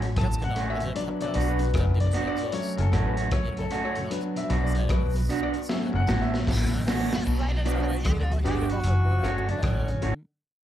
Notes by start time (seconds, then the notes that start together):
Already playing: A1
0.02 C#4 F#4, closed hi-hat
0.16 A1 A2 A5, kick, cross-stick, closed hi-hat
0.42 F#2 C#3 F#5, muted clean electric guitar stroke, closed hi-hat
0.56 A3 C#4 F#4, closed hi-hat
0.70 E5
0.80 F#2 C#3, closed hi-hat
0.95 F#3 B3 D4 D5, closed hi-hat
1.21 B2 F#3 D5, closed hi-hat
1.34 B1 B2 B3 D4 F#4, closed hi-hat
1.48 B4
1.59 B2 F#3, closed hi-hat
1.74 F#1 F#2, kick, cross-stick, closed hi-hat
1.99 B2 F#3 D5, closed hi-hat
2.13 B3 D4 F#4, closed hi-hat
2.27 D5
2.38 closed hi-hat
2.52 F#3 A3 C#4 C#5, closed hi-hat
2.78 F#1 F#2 C#3 A4, closed hi-hat
2.92 A1 A2 A3 C#4 F#4, cross-stick, closed hi-hat
3.06 B4
3.17 A3 C#4 F#4, closed hi-hat
3.31 C#5, kick, cross-stick, closed hi-hat
3.57 F#2 C#3 A4, closed hi-hat
3.70 A3 C#4 F#4, closed hi-hat
3.85 C#5
3.95 F#2 C#3, closed hi-hat
4.10 F#3 B3 D4 B4, closed hi-hat
4.36 B2 F#3 E5, closed hi-hat
4.50 B1 B2 B3 D4 F#4, closed hi-hat
4.64 D5
4.75 B2 F#3, closed hi-hat
4.89 B1 B2 B4, kick, cross-stick, closed hi-hat
5.14 B2 F#3 B4, closed hi-hat
5.29 B3 D4 F#4, closed hi-hat
5.43 D5
5.54 closed hi-hat
5.69 F#3 A3 C#4 E5, snare
5.93 F#1 F#2 C#3 F#5
6.07 A1 A2 A3 C#4 F#4, snare
6.22 E5
6.33 C#4 F#4, snare
6.47 A1 A2, kick, snare
6.72 F#2 C#3, muted clean electric guitar stroke
6.86 A3 C#4 F#4, snare
7.12 F#2 C#3, snare
7.26 B1 B2, crash
7.52 B2 F#3
7.66 B3 D4 F#4 B4 D5, closed hi-hat
7.91 B2 F#3
8.05 D2 D3, kick, cross-stick, closed hi-hat
8.30 B2 F#3, muted clean electric guitar stroke, closed hi-hat
8.44 G1 G2 B3 D4 F#4 G4 B4 D5, closed hi-hat
8.69 B2 F#3 F#4, closed hi-hat
8.84 F#1 F#2, closed hi-hat
9.10 F#2 C#3
9.23 G1 G2 A3 C#4 F#4 A4 C#5, cross-stick, closed hi-hat
9.48 F#2 C#3 D4, muted clean electric guitar stroke, closed hi-hat
9.63 A1 A2 C#4, kick, cross-stick, closed hi-hat
9.88 F#2 C#3, closed hi-hat
10.02 A1 A2 A3 C#4 F#4 A4 C#5, closed hi-hat